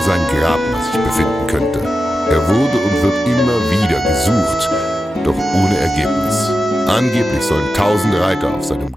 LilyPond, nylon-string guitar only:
\new Staff \with { instrumentName = "Nylon-string guitar" } { \time 4/4 \key a \major \tempo 4 = 135 << { <b e' gis'>4 <b e' gis'>4 <bes e' a'>8 <bes e' a'>4 <d' a' cis''>8~ | <d' a' cis''>4 <d' a' cis''>4 r8 <d' a'>4 <e' g' cis''>8~ | <e' g' cis''>4 <e' g' cis''>4. <e' g' cis''>4 <gis cis' fis'>8~ | <gis cis' fis'>4 r8 <gis cis' fis'>4. <gis cis' fis'>8 r8 |
<g c' e'>4. <fis c' e'>4. <fis c' e'>4 | } \\ { cis2 c2 | b2 fis2 | a2 e2 | d2 a,2 |
a,2 d2 | } >> }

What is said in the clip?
sein Grabmal sich befinden könnte. Er wurde und wird immer wieder gesucht, doch ohne Ergebnis. Angeblich sollen tausend Reiter auf seinem